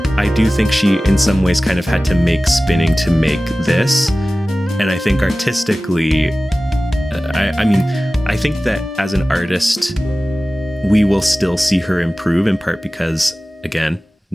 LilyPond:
<<
  \new Staff \with { instrumentName = "Soprano saxophone" } { \time 5/4 \key c \minor \tempo 4 = 148 bes'4 c''2 r2 | ees''4 f''4 ees''8 d''8 c''4 bes'4 | g'4 bes'8 c''2. r8 | ees''4 f''4 ees''8 d''8 ees''8 f''4 ees''8 |
d''1 r8 ees''8~ | ees''1~ ees''4~ | ees''1~ ees''4 | }
  \new Staff \with { instrumentName = "Grand piano" } { \time 5/4 \key c \minor <d' ees' g' bes'>8 <d' ees' g' c''>4 r8 <d' ees' g' bes'>4. r4 <d' ees' g' bes'>8 | r1 r4 | r1 r4 | r1 r4 |
r1 r4 | r1 r4 | r1 r4 | }
  \new Staff \with { instrumentName = "Tine electric piano" } { \time 5/4 \key c \minor ees'8 f'4 ees'8 f'8 ees'4 ees'4 bes8 | ees'4 c'8 d'4 c'8 bes4 f'8 ees'8 | ees'4 c'8 d'4 c'8 bes4 f'8 ees'8 | ees'4 c'8 d'4 c'8 bes4 f'8 ees'8 |
ees'4 c'8 d'4 c'8 bes4 f'8 <c' ees' g' c''>8~ | <c' ees' g' c''>1~ <c' ees' g' c''>4~ | <c' ees' g' c''>1~ <c' ees' g' c''>4 | }
  \new Staff \with { instrumentName = "Fingered electric bass" } { \clef bass \time 5/4 \key c \minor c,2 r8 c,2 c,8 | c,4 c,8 g,8 bes,,2 c4 | g,2 r8 c,8 r2 | c,4 c,8 bes,,8 d,2 c4 |
bes,,2 r8 c,8 r4. c,8~ | c,1~ c,4~ | c,1~ c,4 | }
  \new DrumStaff \with { instrumentName = "Drums" } \drummode { \time 5/4 <hh bd>8 hh8 hh8 hh8 hh8 <hh bd sn>8 <hh sn>8 hh8 <hh sn>8 hh8 | <hh bd>8 hh8 <hh bd>8 <hh bd>8 <hh bd>8 hh8 <hh sn>8 <hh sn>8 <hh sn>8 <hh sn>8 | <hh bd>8 hh8 hh8 <hh sn>8 hh8 <hh bd>8 <hh sn>8 hh8 <hh sn>8 hh8 | <hh bd>8 hh8 <hh bd>8 <hh bd>8 <hh bd>8 hh8 <hh ss>8 hh8 <hh ss>8 hh8 |
<hh bd>8 hh8 hh8 hh8 hh8 <hh bd>8 <hh ss>8 hh8 \tuplet 3/2 { sn16 r16 toml16 <bd cymr>16 r16 r16 } | r4 r4 r4 r4 r4 | r4 r4 r4 r4 r4 | }
>>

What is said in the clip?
I do think she in some ways kind of had to make spinning to make this, and I think artistically, uh, I I mean I think that as an artist, we will still see her improve in part because again,